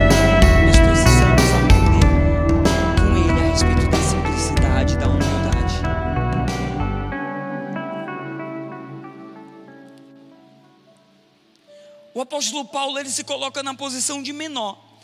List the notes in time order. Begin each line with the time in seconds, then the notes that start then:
Already playing: F#1 D3 G3 B3 D4 E4 E5
0.10 E4, snare, tambourine
0.42 E1 F#4, kick, floor tom, tambourine
0.74 E4, kick
1.06 B1 F#4, tambourine
1.22 floor tom
1.38 G4, snare, tambourine
1.70 F#1 A4, kick, tambourine
1.86 floor tom
2.01 E1 D3 G3 B3 D4 E4, kick, floor tom
2.49 floor tom
2.65 E4, snare
2.97 E1 F#4, kick, floor tom
3.29 E4, floor tom
3.61 E1 F#4
3.77 floor tom
3.93 G4, snare
4.25 A4
4.56 E1 D4 F#5, kick, floor tom
5.05 F#1, floor tom
5.20 E4, snare
5.52 E1 F#4, kick, floor tom
5.84 E4, floor tom
6.16 B1 F#4
6.33 floor tom
6.48 G4, snare
6.80 G1 A4
7.12 C#3 A3 C#4 E4
7.76 E4
8.08 F#4
8.39 E4
8.72 F#4
9.04 G4
9.36 A4
9.68 C#4
10.32 E4
10.64 F#4
10.95 E4
11.27 F#4
11.59 G4
11.91 A4